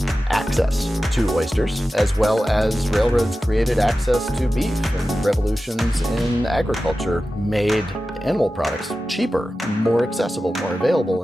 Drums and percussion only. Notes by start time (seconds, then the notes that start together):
0.00 shaker
0.09 kick, clap, closed hi-hat, shaker
0.33 open hi-hat, shaker
0.47 cross-stick, shaker
0.57 kick, closed hi-hat, shaker
0.71 closed hi-hat
0.81 open hi-hat, shaker
0.95 closed hi-hat, shaker
1.04 kick, clap, closed hi-hat, shaker
1.18 cross-stick, clap, open hi-hat, shaker
1.28 open hi-hat, shaker
1.42 closed hi-hat, shaker
1.52 kick, closed hi-hat, shaker
1.76 open hi-hat, shaker
1.90 closed hi-hat, shaker
1.99 kick, clap, closed hi-hat, shaker
2.14 shaker
2.23 open hi-hat, shaker
2.37 cross-stick, closed hi-hat, shaker
2.47 kick, closed hi-hat, shaker
2.61 closed hi-hat
2.71 open hi-hat, shaker
2.85 closed hi-hat, shaker
2.94 kick, clap, closed hi-hat, shaker
3.09 cross-stick, closed hi-hat
3.19 open hi-hat, shaker
3.33 closed hi-hat, shaker
3.42 kick, closed hi-hat, shaker
3.66 open hi-hat, shaker
3.80 closed hi-hat, shaker
3.90 kick, clap, closed hi-hat, shaker
4.14 open hi-hat, shaker
4.28 cross-stick, shaker
4.38 kick, closed hi-hat, shaker
4.52 closed hi-hat, shaker
4.61 open hi-hat, shaker
4.75 closed hi-hat, shaker
4.85 kick, clap, closed hi-hat, shaker
4.99 cross-stick, clap, open hi-hat, shaker
5.09 open hi-hat, shaker
5.23 closed hi-hat, shaker
5.33 kick, closed hi-hat, shaker
5.47 closed hi-hat, shaker
5.57 open hi-hat, shaker
5.71 closed hi-hat, shaker
5.80 kick, snare, clap, closed hi-hat, shaker
5.94 snare, closed hi-hat, shaker
6.04 open hi-hat, shaker
6.18 snare, closed hi-hat, shaker
6.75 clap
6.90 cross-stick
7.71 clap
8.09 cross-stick
8.66 clap
8.80 cross-stick, clap
9.61 clap
9.99 cross-stick
10.56 clap
10.71 cross-stick